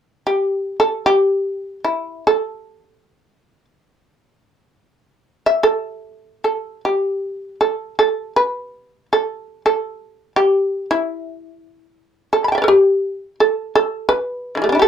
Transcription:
shamisen
0.27 G4
0.80 A4
1.06 G4
1.84 E4
2.27 A4
5.46 E5
5.63 A4
6.44 A4
6.85 G4
7.61 A4
7.99 A4
8.36 B4
9.13 A4
9.66 A4
10.36 G4
10.91 E4
12.33 A4
12.44 A5 B5
12.52 E5 G5
12.58 D5
12.62 A4 B4
12.68 G4
13.40 A4
13.75 A4
14.09 B4
14.55 D3 E3
14.62 G3 A3
14.69 B3 D4
14.75 E4
14.79 G4 A4

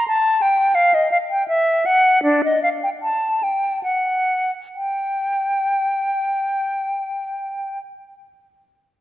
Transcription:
flute
0.08 A5
0.42 G5
0.75 F5
0.94 D#5
1.12 F5
1.30 G5
1.48 E5
1.86 F#5
2.23 D4
2.44 D#5
2.63 F5
2.83 G5
3.03 A5
3.43 G5
3.83 F#5
4.75 G5

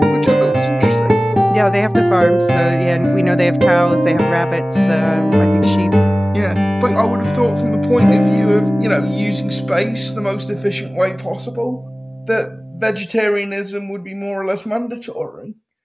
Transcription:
nylon-string guitar
Already playing: D3 D4
0.02 A#4
0.27 D3 C5
0.54 C3
0.82 A#2 A#4
1.10 A4
1.36 G4
1.95 F4
2.21 C5
2.49 C3
3.04 D4
3.61 C5
3.91 D#4
4.19 C3 A#4
4.75 G3
5.04 D#4
5.32 G2 A4
5.62 A#4
5.92 G2 A4
6.56 G3
6.90 D4
7.24 D3
7.99 C3 G3
8.03 D4 D#4
8.08 C5

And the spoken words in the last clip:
Which I thought was interesting. Yeah, they have the farms. So yeah, we know they have cows, they have rabbits, um, I think sheep. Yeah. But I would have thought from the point of view of, you know, using space the most efficient way possible, that vegetarianism would be more or less mandatory.